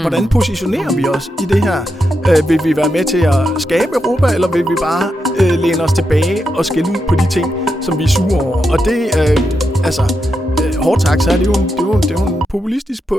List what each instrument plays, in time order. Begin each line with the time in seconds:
0.17 ambient pad C4, synth arpeggio sound C4, low woodblock, maracas
0.31 sub bass C2, mid tom
0.41 synth arpeggio sound C5, low woodblock, maracas
0.55 sub bass C2, maracas
0.64 synth arpeggio sound D#4, ambient pad G4, maracas
0.80 sub bass C2, low woodblock
0.89 sub bass C2, synth arpeggio sound C4, fm electric piano F4, maracas
1.04 sub bass G1, fm electric piano F4, low woodblock, maracas
1.13 synth arpeggio sound C5, cross-stick, maracas
1.19 ambient pad C5 D#5
1.38 sub bass D#2, synth arpeggio sound D#4, low woodblock, maracas
1.52 sub bass A#1, cross-stick, mid tom, maracas
1.62 synth arpeggio sound C4, fm electric piano F4, low woodblock, maracas
1.77 sub bass C2
1.86 synth arpeggio sound C5, maracas
2.01 mid tom, low woodblock, maracas
2.11 synth arpeggio sound D#4, maracas
2.25 sub bass C2, mid tom, low woodblock
2.35 synth arpeggio sound C4, maracas
2.49 sub bass C2, maracas
2.59 synth arpeggio sound C5, low woodblock, maracas
2.73 sub bass C2
2.83 sub bass C2, synth arpeggio sound D#4, fm electric piano D#4, low woodblock, maracas
2.98 sub bass G1, maracas
3.07 synth arpeggio sound C4, maracas
3.22 mid tom, low woodblock
3.32 sub bass D#2, synth arpeggio sound C5, mid tom, maracas
3.46 sub bass A#1, low woodblock, maracas
3.55 synth arpeggio sound D#4, maracas
3.70 sub bass C2
3.80 synth arpeggio sound C4, cross-stick, low woodblock, maracas
3.94 maracas
4.04 synth arpeggio sound C5, low woodblock, maracas
4.19 sub bass C2, mid tom
4.28 synth arpeggio sound D#4, maracas
4.42 sub bass C2, low woodblock, maracas
4.53 synth arpeggio sound C4, maracas
4.67 sub bass C2, low woodblock
4.77 sub bass C2, synth arpeggio sound C5, maracas
4.91 sub bass G1, maracas
5.01 synth arpeggio sound D#4, cross-stick, low woodblock, maracas
5.19 ambient pad A#4
5.25 sub bass D#2, synth arpeggio sound C4, low woodblock, maracas
5.39 sub bass A#1, cross-stick, mid tom, maracas
5.49 synth arpeggio sound C5, maracas
5.64 sub bass C2, low woodblock
5.73 synth arpeggio sound D#4, maracas
5.88 mid tom, low woodblock, maracas
5.98 synth arpeggio sound C4, maracas
6.12 sub bass C2, mid tom
6.22 synth arpeggio sound C5, low woodblock, maracas
6.36 sub bass C2, maracas
6.46 synth arpeggio sound D#4, low woodblock, maracas
6.60 sub bass C2
6.70 sub bass C2, synth arpeggio sound C4, maracas
6.84 sub bass G1, low woodblock, maracas
6.95 synth arpeggio sound C5, maracas
7.09 mid tom, low woodblock
7.19 synth arpeggio sound C4, mid tom, maracas
7.33 sub bass G1, maracas
7.43 synth arpeggio sound C4, low woodblock, maracas
7.67 synth arpeggio sound D#4, cross-stick, low woodblock, maracas
7.82 maracas
7.91 synth arpeggio sound C4, low woodblock, maracas
8.06 sub bass C2, mid tom
8.13 ambient pad C5, synth arpeggio sound C5, closed hi-hat, low woodblock, maracas
8.30 sub bass C2, maracas
8.40 synth arpeggio sound D#4, maracas
8.54 sub bass C2, low woodblock
8.64 sub bass C2, synth arpeggio sound C4, fm electric piano F4, closed hi-hat, maracas
8.78 sub bass G1, fm electric piano F4, low woodblock, maracas
8.88 synth arpeggio sound C5, maracas
9.12 sub bass D#2, synth arpeggio sound D#4, closed hi-hat, low woodblock, maracas
9.27 sub bass A#1, closed hi-hat, mid tom, maracas
9.36 synth arpeggio sound C4, fm electric piano F4, snare, low woodblock, maracas
9.51 sub bass C2, closed hi-hat
9.60 synth arpeggio sound C5, closed hi-hat, maracas
9.75 mid tom, low woodblock, maracas
9.85 synth arpeggio sound D#4, maracas
9.99 sub bass C2, mid tom, low woodblock
10.09 synth arpeggio sound C4, closed hi-hat, maracas
10.23 sub bass C2, maracas
10.33 synth arpeggio sound C5, low woodblock, maracas
10.48 sub bass C2
10.57 sub bass C2, fm electric piano D#4, synth arpeggio sound D#4, closed hi-hat, low woodblock, maracas
10.72 sub bass G1, maracas
10.82 synth arpeggio sound C4, maracas
10.96 mid tom, low woodblock
11.06 sub bass D#2, synth arpeggio sound C5, closed hi-hat, mid tom, maracas
11.20 sub bass A#1, closed hi-hat, low woodblock, maracas
11.30 synth arpeggio sound D#4, snare, maracas
11.44 sub bass C2, closed hi-hat
11.54 synth arpeggio sound C4, closed hi-hat, low woodblock, maracas
11.69 maracas
11.78 synth arpeggio sound C5, low woodblock, maracas
11.93 sub bass C2, mid tom
12.03 synth arpeggio sound D#4, closed hi-hat, maracas
12.17 sub bass C2, low woodblock, maracas
12.27 synth arpeggio sound C4, maracas
12.41 sub bass C2, low woodblock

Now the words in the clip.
Hvordan positionerer mm. vi os i det her? Øh, vil vi være med til at skabe Europa, eller vil vi bare øh, læne os tilbage og skælde ud på de ting, som vi er sure over? Og det, øh, altså, øh, hårdt sagt, så er det jo en, det er jo en, det er jo en populistisk